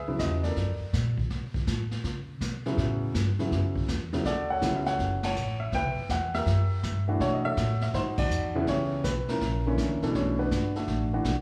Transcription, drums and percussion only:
0.19 kick, snare, hi-hat pedal
0.43 snare
0.56 brush sweep, kick, snare
0.93 kick, snare, hi-hat pedal
1.18 kick
1.30 brush sweep, kick, snare
1.54 kick
1.67 kick, snare, hi-hat pedal
1.91 snare
2.04 brush sweep, kick, snare
2.41 kick, snare, hi-hat pedal
2.65 snare
2.78 brush sweep, kick, snare
3.14 kick, snare, hi-hat pedal
3.39 snare
3.51 brush sweep, kick, snare
3.76 kick
3.88 kick, snare, hi-hat pedal
4.13 snare
4.25 brush sweep, kick, snare
4.62 kick, snare, hi-hat pedal
4.86 snare
4.99 brush sweep, kick, snare
5.23 snare, ride
5.36 hi-hat pedal
5.72 brush sweep, kick, snare
6.09 kick, snare, hi-hat pedal
6.34 snare
6.46 brush sweep, kick, snare
6.83 kick, snare, hi-hat pedal
7.20 brush sweep, kick, snare
7.57 kick, snare, hi-hat pedal
7.81 snare
7.94 brush sweep, kick, snare
8.18 kick, crash
8.31 hi-hat pedal
8.67 brush sweep, kick, snare
9.04 kick, snare, hi-hat pedal
9.28 snare
9.41 brush sweep, kick, snare
9.78 kick, snare, hi-hat pedal
10.02 snare
10.14 brush sweep, kick, snare
10.51 kick, snare, hi-hat pedal
10.75 snare
10.88 brush sweep, kick, snare
11.24 kick, snare, hi-hat pedal

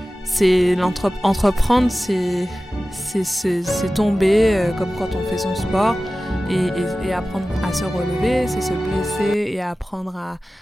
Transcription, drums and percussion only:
0.57 taiko
1.77 taiko
2.72 taiko
3.68 taiko
3.91 taiko mid
4.40 taiko
4.63 taiko mid
5.11 taiko
5.58 taiko
5.83 taiko mid
6.30 taiko
6.54 taiko mid
7.02 taiko
7.49 taiko
7.74 taiko mid
8.20 taiko
8.44 taiko mid
8.91 taiko

